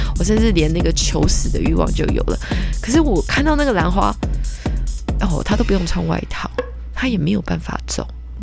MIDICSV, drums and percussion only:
0, 0, Header, 1, 2, 480
1, 0, Start_track
1, 0, Tempo, 428571
1, 414, Time_signature, 4, 2, 24, 8
1, 9157, End_track
2, 0, Start_track
2, 0, Title_t, "Drums"
2, 59, Note_on_c, 9, 42, 50
2, 171, Note_off_c, 9, 42, 0
2, 178, Note_on_c, 9, 46, 105
2, 290, Note_off_c, 9, 46, 0
2, 298, Note_on_c, 9, 42, 48
2, 410, Note_off_c, 9, 42, 0
2, 415, Note_on_c, 9, 36, 112
2, 416, Note_on_c, 9, 42, 71
2, 527, Note_off_c, 9, 36, 0
2, 528, Note_off_c, 9, 42, 0
2, 538, Note_on_c, 9, 42, 48
2, 650, Note_off_c, 9, 42, 0
2, 656, Note_on_c, 9, 46, 98
2, 768, Note_off_c, 9, 46, 0
2, 779, Note_on_c, 9, 42, 50
2, 891, Note_off_c, 9, 42, 0
2, 895, Note_on_c, 9, 36, 110
2, 896, Note_on_c, 9, 42, 75
2, 1007, Note_off_c, 9, 36, 0
2, 1008, Note_off_c, 9, 42, 0
2, 1018, Note_on_c, 9, 42, 51
2, 1130, Note_off_c, 9, 42, 0
2, 1135, Note_on_c, 9, 46, 98
2, 1247, Note_off_c, 9, 46, 0
2, 1257, Note_on_c, 9, 42, 49
2, 1369, Note_off_c, 9, 42, 0
2, 1376, Note_on_c, 9, 36, 111
2, 1376, Note_on_c, 9, 42, 73
2, 1488, Note_off_c, 9, 36, 0
2, 1488, Note_off_c, 9, 42, 0
2, 1498, Note_on_c, 9, 42, 50
2, 1610, Note_off_c, 9, 42, 0
2, 1615, Note_on_c, 9, 46, 102
2, 1727, Note_off_c, 9, 46, 0
2, 1738, Note_on_c, 9, 42, 49
2, 1850, Note_off_c, 9, 42, 0
2, 1856, Note_on_c, 9, 36, 111
2, 1856, Note_on_c, 9, 42, 73
2, 1968, Note_off_c, 9, 36, 0
2, 1968, Note_off_c, 9, 42, 0
2, 1978, Note_on_c, 9, 42, 50
2, 2090, Note_off_c, 9, 42, 0
2, 2094, Note_on_c, 9, 46, 101
2, 2206, Note_off_c, 9, 46, 0
2, 2217, Note_on_c, 9, 42, 49
2, 2329, Note_off_c, 9, 42, 0
2, 2335, Note_on_c, 9, 42, 75
2, 2336, Note_on_c, 9, 36, 103
2, 2447, Note_off_c, 9, 42, 0
2, 2448, Note_off_c, 9, 36, 0
2, 2457, Note_on_c, 9, 42, 48
2, 2569, Note_off_c, 9, 42, 0
2, 2575, Note_on_c, 9, 46, 98
2, 2687, Note_off_c, 9, 46, 0
2, 2698, Note_on_c, 9, 42, 52
2, 2810, Note_off_c, 9, 42, 0
2, 2816, Note_on_c, 9, 36, 105
2, 2816, Note_on_c, 9, 42, 74
2, 2928, Note_off_c, 9, 36, 0
2, 2928, Note_off_c, 9, 42, 0
2, 2937, Note_on_c, 9, 42, 53
2, 3049, Note_off_c, 9, 42, 0
2, 3056, Note_on_c, 9, 46, 95
2, 3168, Note_off_c, 9, 46, 0
2, 3179, Note_on_c, 9, 42, 50
2, 3291, Note_off_c, 9, 42, 0
2, 3296, Note_on_c, 9, 36, 112
2, 3296, Note_on_c, 9, 42, 76
2, 3408, Note_off_c, 9, 36, 0
2, 3408, Note_off_c, 9, 42, 0
2, 3418, Note_on_c, 9, 42, 49
2, 3530, Note_off_c, 9, 42, 0
2, 3536, Note_on_c, 9, 46, 101
2, 3648, Note_off_c, 9, 46, 0
2, 3659, Note_on_c, 9, 42, 49
2, 3771, Note_off_c, 9, 42, 0
2, 3776, Note_on_c, 9, 36, 107
2, 3777, Note_on_c, 9, 42, 75
2, 3888, Note_off_c, 9, 36, 0
2, 3889, Note_off_c, 9, 42, 0
2, 3900, Note_on_c, 9, 42, 51
2, 4012, Note_off_c, 9, 42, 0
2, 4017, Note_on_c, 9, 46, 97
2, 4129, Note_off_c, 9, 46, 0
2, 4140, Note_on_c, 9, 42, 49
2, 4252, Note_off_c, 9, 42, 0
2, 4256, Note_on_c, 9, 36, 105
2, 4257, Note_on_c, 9, 42, 75
2, 4368, Note_off_c, 9, 36, 0
2, 4369, Note_off_c, 9, 42, 0
2, 4379, Note_on_c, 9, 42, 50
2, 4491, Note_off_c, 9, 42, 0
2, 4496, Note_on_c, 9, 46, 98
2, 4608, Note_off_c, 9, 46, 0
2, 4619, Note_on_c, 9, 42, 51
2, 4731, Note_off_c, 9, 42, 0
2, 4736, Note_on_c, 9, 36, 105
2, 4736, Note_on_c, 9, 42, 78
2, 4848, Note_off_c, 9, 36, 0
2, 4848, Note_off_c, 9, 42, 0
2, 4857, Note_on_c, 9, 42, 53
2, 4969, Note_off_c, 9, 42, 0
2, 4976, Note_on_c, 9, 46, 96
2, 5088, Note_off_c, 9, 46, 0
2, 5097, Note_on_c, 9, 42, 52
2, 5209, Note_off_c, 9, 42, 0
2, 5215, Note_on_c, 9, 42, 78
2, 5216, Note_on_c, 9, 36, 111
2, 5327, Note_off_c, 9, 42, 0
2, 5328, Note_off_c, 9, 36, 0
2, 5338, Note_on_c, 9, 42, 52
2, 5450, Note_off_c, 9, 42, 0
2, 5455, Note_on_c, 9, 46, 101
2, 5567, Note_off_c, 9, 46, 0
2, 5578, Note_on_c, 9, 42, 49
2, 5690, Note_off_c, 9, 42, 0
2, 5695, Note_on_c, 9, 36, 113
2, 5695, Note_on_c, 9, 42, 79
2, 5807, Note_off_c, 9, 36, 0
2, 5807, Note_off_c, 9, 42, 0
2, 5818, Note_on_c, 9, 42, 54
2, 5930, Note_off_c, 9, 42, 0
2, 5936, Note_on_c, 9, 46, 101
2, 6048, Note_off_c, 9, 46, 0
2, 6058, Note_on_c, 9, 42, 51
2, 6170, Note_off_c, 9, 42, 0
2, 6175, Note_on_c, 9, 36, 107
2, 6175, Note_on_c, 9, 49, 79
2, 6287, Note_off_c, 9, 36, 0
2, 6287, Note_off_c, 9, 49, 0
2, 7375, Note_on_c, 9, 37, 58
2, 7487, Note_off_c, 9, 37, 0
2, 9157, End_track
0, 0, End_of_file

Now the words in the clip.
我甚至连那个求死的欲望就有了。可是我看到那个兰花，哦，它都不用穿外套。他也没有办法走，